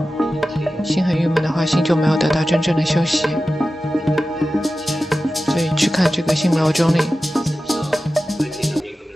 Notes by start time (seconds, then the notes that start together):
Already playing: D#4 A#4 D#5 G#5
0.19 D#1 A#3 D#4 G#4
0.32 D#1, high tom
0.43 D#5, cross-stick
0.56 high tom
0.66 D#1 D#5
0.79 low conga
0.90 D#4, high tom
1.13 D#1, high tom
1.26 D#4
1.37 D#1, cross-stick
1.49 C#4, high tom
1.60 D#1
1.73 A#3 C#4 D#4 G#4, high tom
2.07 D#1 D#4, high tom, low conga
2.20 D#1
2.30 D#5, cross-stick, high tom
2.54 D#1 D#5
2.67 high tom
2.77 D#4
2.90 high tom
3.01 D#1
3.14 D#4
3.24 D#1, cross-stick, high tom
3.37 C#4
3.48 D#1, high tom
3.60 A#3 C#4 D#4 G#4
3.84 high tom
3.94 D#1 D#4
4.07 D#1 D#4, high tom
4.18 D#4, cross-stick
4.41 D#2 D#4, high tom
4.54 D#4, low conga
4.64 D#4, shaker
4.78 shaker
4.87 D#1, high tom, shaker
5.01 D#4, shaker
5.11 D#1, cross-stick, high tom, shaker
5.25 C#4
5.35 D#1, shaker
5.48 A#3 C#4 D#4 G#4, high tom, shaker
5.58 shaker
5.71 high tom
5.81 D#1 D#4, low conga, shaker
5.95 D#1, shaker
6.05 D#5, cross-stick, high tom, shaker
6.29 D#1 D#5, high tom, shaker
6.42 shaker
6.52 D#4, shaker
6.65 high tom, shaker
6.76 D#1, shaker
6.88 D#4, high tom, shaker
6.99 D#1, cross-stick, shaker
7.12 C#4
7.23 D#1, high tom, shaker
7.35 A#3 C#4 D#4 G#4, shaker
7.46 high tom, shaker
7.69 D#1 A#3 D#4 G#4, shaker
7.82 D#1, high tom, shaker
7.93 D#5, cross-stick, shaker
8.06 high tom
8.16 D#1 D#5, shaker
8.29 low conga, shaker
8.40 D#4, high tom, shaker
8.53 shaker
8.63 D#1, high tom, shaker
8.76 D#4, shaker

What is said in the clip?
心很郁闷的话，心就没有得到真正的休息。所以去看这个心没有中立。